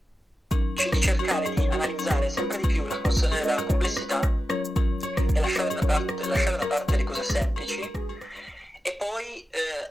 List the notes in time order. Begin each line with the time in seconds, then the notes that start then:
0.51 F#3 C#4 D#4 A#4, kick, high agogo, shaker
0.78 C#5, high agogo, shaker
0.92 F#3 C#4 D#4 A#4, kick, cross-stick, shaker
1.04 kick, shaker
1.19 F#4, high agogo
1.31 F#3 C#4 D#4 A#4 D#5, cross-stick, shaker
1.46 G#4, high agogo, shaker
1.57 F#3 C#4 D#4 A#4 C#5, kick, shaker
1.72 F#4, high agogo
1.84 A#4, cross-stick, shaker
1.98 F#3 C#4 D#4 A#4 C#5, high agogo, shaker
2.10 G#4 C#5, kick, cross-stick, shaker
2.37 G#3 C#4 F4 A#4 B4, cross-stick, high agogo, shaker
2.52 shaker
2.63 G#3 C#4 F4 B4, kick, high agogo, shaker
2.91 B4 C#5, high agogo, shaker
3.05 G#3 C#4 F4 A#4 B4, kick, cross-stick, shaker
3.17 kick, shaker
3.32 G#4, high agogo
3.43 G#3 C#4 F4 B4 D#5, shaker
3.58 A#4, high agogo, shaker
3.70 G#3 C#4 F4 B4 C#5, kick, shaker
3.84 G#4, high agogo
3.97 B4, cross-stick, shaker
4.11 G#3 C#4 F4 B4 C#5, high agogo, shaker
4.23 kick, cross-stick, shaker
4.49 F#3 C#4 F4 A#4 C#5, cross-stick, high agogo, shaker
4.65 shaker
4.76 F#3 C#4 F4 A#4, kick, high agogo, shaker
5.03 C#5, high agogo, shaker
5.17 F#3 C#4 F4 A#4, kick, cross-stick, shaker
5.29 kick, shaker
5.44 F#4, high agogo
5.55 F#3 C#4 F4 A#4 D#5, cross-stick, shaker
5.70 G#4, high agogo, shaker
5.82 F#3 C#4 F4 A#4 C#5, kick, shaker
5.97 F#4, high agogo
6.09 A#4, cross-stick, shaker
6.23 F#3 C#4 F4 A#4 C#5, high agogo, shaker
6.35 G#4 C#5, kick, cross-stick, shaker
6.62 A#4, cross-stick, high agogo, shaker
6.77 shaker
6.88 G#3 D4 F#4 B4, kick, high agogo, shaker
7.15 B4, high agogo, shaker
7.29 G#3 D4 F#4 G#4 B4, kick, cross-stick, shaker
7.42 kick, shaker
7.56 A#4, high agogo
7.68 G#3 D4 F#4 A#4 B4, shaker
7.83 A#4, high agogo, shaker
7.94 G#3 D4 F#4 G#4 B4, kick, cross-stick, shaker
8.09 G#4, high agogo
8.21 B4, cross-stick, shaker
8.36 G#3 D4 F#4 B4, high agogo, shaker
8.48 kick, cross-stick, shaker
8.75 B4 D5, cross-stick, high agogo, shaker
8.90 shaker